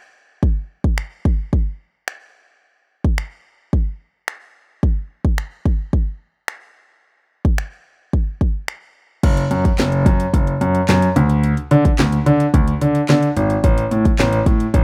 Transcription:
0.43 kick
0.84 kick
0.98 finger snap
1.25 kick
1.53 kick
2.08 finger snap
3.04 kick
3.18 finger snap
3.73 kick
4.28 finger snap
4.83 kick
5.25 kick
5.38 finger snap
5.66 kick
5.93 kick
6.48 finger snap
7.45 kick
7.58 finger snap
8.13 kick
8.41 kick
8.68 finger snap
9.23 F#1, kick, closed hi-hat, crash
9.37 closed hi-hat
9.51 F#2, closed hi-hat
9.65 kick, closed hi-hat
9.78 F#1, snare, clap, closed hi-hat
9.92 closed hi-hat
10.06 F#2, kick, closed hi-hat
10.20 closed hi-hat
10.34 F#1, kick, closed hi-hat
10.47 closed hi-hat
10.61 F#2, closed hi-hat
10.75 closed hi-hat
10.89 F#2, snare, clap, closed hi-hat
11.02 closed hi-hat
11.16 D2, closed hi-hat
11.30 closed hi-hat
11.44 closed hi-hat
11.57 closed hi-hat
11.71 D3, closed hi-hat
11.85 kick, closed hi-hat
11.99 D2, snare, clap, closed hi-hat
12.12 closed hi-hat
12.26 D3, closed hi-hat
12.40 closed hi-hat
12.54 D2, kick, closed hi-hat
12.68 closed hi-hat
12.81 D3, closed hi-hat
12.95 closed hi-hat
13.09 D3, snare, clap, closed hi-hat
13.23 closed hi-hat
13.36 G#1, closed hi-hat
13.50 closed hi-hat
13.64 A1, kick, closed hi-hat
13.78 closed hi-hat
13.91 A2, closed hi-hat
14.05 kick, closed hi-hat
14.19 A1, snare, clap, closed hi-hat
14.33 closed hi-hat
14.46 A2, kick, closed hi-hat
14.60 closed hi-hat
14.74 A1, kick, closed hi-hat

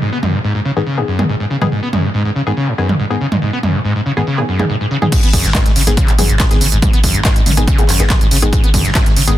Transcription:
Already playing: downlifter
0.02 G#2
0.13 B3
0.23 F#2, mid tom
0.34 G#2
0.44 G#2
0.55 G#2
0.65 C#3
0.76 G#2 D#3 B3 G#4
0.86 C#3
0.98 G#2 D#3 B3 G#4
1.08 F#2
1.19 G#2 D#3 B3 G#4, mid tom
1.29 G#2
1.40 G#2
1.50 C#3
1.62 G#2 D#3 B3 G#4, mid tom
1.72 G#2
1.83 B3
1.93 F#2, mid tom
2.04 G#2
2.14 G#2
2.25 G#2
2.36 C#3
2.47 G#2 D#3 B3 G#4
2.57 C#3
2.68 G#2
2.78 F#2 D#3 B3 G#4
2.89 G#2, mid tom
3.00 G#2
3.10 G#2 D#3 B3 G#4
3.21 C#3
3.32 G#2, mid tom
3.42 G#2
3.53 B3
3.63 F#2, mid tom
3.74 G#2
3.85 G#2
3.96 G#2
4.06 C#3
4.17 G#2 D#3 B3 G#4
4.27 C#3
4.38 G#2 D#3 B3 G#4
4.49 F#2
4.59 G#2 D#3 B3 G#4, mid tom
4.70 G#2
4.81 G#2
4.91 C#3
5.02 G#2 D#3 B3 G#4, mid tom
5.12 G#2, kick, closed hi-hat, crash, tambourine
5.23 G#1 B3, closed hi-hat
5.33 G#1 F#2, kick, open hi-hat, tambourine
5.44 G#1 G#2, snare, closed hi-hat
5.55 G#2, kick, snare, clap, closed hi-hat, mid tom, tambourine
5.66 G#1 G#2, snare, closed hi-hat
5.76 G#1 C#3, snare, open hi-hat, tambourine
5.87 G#1 G#2 D#3 B3 G#4, closed hi-hat
5.97 C#3, kick, closed hi-hat, tambourine
6.08 G#1 G#2, clap, closed hi-hat
6.18 G#1 F#2 D#3 B3 G#4, snare, mid tom, open hi-hat, tambourine
6.29 G#1 G#2, closed hi-hat
6.40 G#2, kick, snare, clap, closed hi-hat, tambourine
6.51 G#1 G#2 D#3 B3 G#4, snare, closed hi-hat
6.61 G#1 C#3, open hi-hat, tambourine
6.72 G#1 G#2, closed hi-hat
6.82 G#2, kick, closed hi-hat, mid tom, tambourine
6.93 G#1 B3, closed hi-hat
7.04 G#1 F#2, kick, open hi-hat, tambourine
7.15 G#1 G#2, closed hi-hat
7.25 G#2, kick, snare, clap, closed hi-hat, tambourine
7.36 G#1 G#2, closed hi-hat
7.46 G#1 C#3, mid tom, open hi-hat, tambourine
7.57 G#1 G#2 D#3 B3 G#4, closed hi-hat
7.68 C#3, kick, closed hi-hat, tambourine
7.79 G#1 G#2 D#3 B3 G#4, closed hi-hat
7.89 G#1 F#2, snare, clap, open hi-hat, tambourine
8.00 G#1 G#2 D#3 B3 G#4, snare, closed hi-hat
8.10 G#2, kick, snare, clap, closed hi-hat, mid tom, tambourine
8.21 G#1 G#2, closed hi-hat
8.31 G#1 C#3, snare, open hi-hat, tambourine
8.42 G#1 G#2 D#3 B3 G#4, closed hi-hat
8.53 G#2, kick, closed hi-hat, tambourine
8.64 G#1 B3, closed hi-hat
8.74 G#1 F#2, kick, mid tom, open hi-hat, tambourine
8.85 G#1 G#2, snare, closed hi-hat
8.95 G#2, kick, snare, clap, closed hi-hat, tambourine
9.06 G#1 G#2, snare, closed hi-hat
9.16 G#1 C#3, snare, open hi-hat, tambourine
9.28 G#1 G#2 D#3 B3 G#4, closed hi-hat

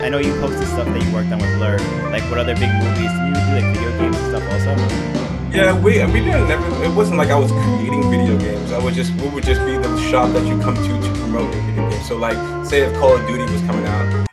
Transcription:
Already playing: A4
0.10 D2
0.23 D#2 D3 G3 C4 F4, kick, hi-hat pedal, ride
0.47 G4, ride
0.61 E2, kick, ride
0.66 F4
0.86 D3 G3 C4 F4
1.00 F2, kick, hi-hat pedal, ride
1.39 G2, kick, ride
1.44 A#4
1.66 B4
1.78 D2 F3 A#3 D4, kick, hi-hat pedal, ride
1.83 C5
2.05 D5
2.18 E2 E5, kick, ride
2.45 F5
2.56 G2, kick, hi-hat pedal, ride
2.62 G5
2.81 snare, ride
2.85 E5
2.95 F2, kick, ride
3.01 F5
3.34 G2, kick, hi-hat pedal, ride
3.60 D5, ride
3.74 E2 C5, kick, ride
3.99 F3 A3 E4 G4
4.13 C2 G4, kick, hi-hat pedal, ride
4.37 ride
4.41 A#4
4.51 G2, kick, ride
4.76 snare
4.89 D2 F3 A#3 D4, kick, hi-hat pedal, ride
5.14 snare, ride
5.28 C2, high tom
5.43 high tom
5.54 A#3 E4 G4, high tom
5.67 G1, hi-hat pedal, high tom
5.82 high tom
5.95 high tom
6.07 A1 F3 A3 E4 G4, kick, crash
6.32 F4, kick, ride
6.45 E2, hi-hat pedal
6.59 snare
6.70 C4, snare, ride
6.84 F2, kick, ride
7.23 A2, kick, hi-hat pedal, ride
7.48 C4, ride
7.62 G#2 B3, kick, ride
7.89 B3
8.02 F#2, kick, hi-hat pedal, ride
8.26 F3 B3 D#4, ride
8.40 C#2, kick, ride
8.54 snare
8.67 snare
8.80 F2, kick, hi-hat pedal, ride
9.04 ride
9.19 D#2, kick, ride
9.43 D#2 G4, kick, ride
9.57 C2, hi-hat pedal
9.83 D#4, ride
9.97 A#1, kick
10.22 D#3 G3 F4, snare, ride
10.36 A1, kick, hi-hat pedal, ride
10.62 D#4, ride
10.75 G1 D4, kick, ride
11.00 D4, snare
11.14 B1, kick, hi-hat pedal, ride
11.38 A3 C#4 G4 A#4, ride
11.52 A1, kick, ride
11.77 A3 C#4 G4 A#4
11.91 C#2, kick, hi-hat pedal, ride
12.31 D2 F4, kick, ride
12.70 E2 A4, kick, hi-hat pedal, ride
12.94 ride
13.08 D2 C5, kick, ride
13.47 F2, kick, hi-hat pedal, ride
13.72 F3 A#3 D4 C5, ride
13.86 G2 A#4, kick, ride
14.11 G#4, ride

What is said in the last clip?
I know you posted stuff that you worked on with Blur. Like what other big movies? Did you do like video games and stuff also? Yeah, we we didn't never. It wasn't like I was creating video games. I was just we would just be the shop that you come to to promote your video game. So like, say if Call of Duty was coming out,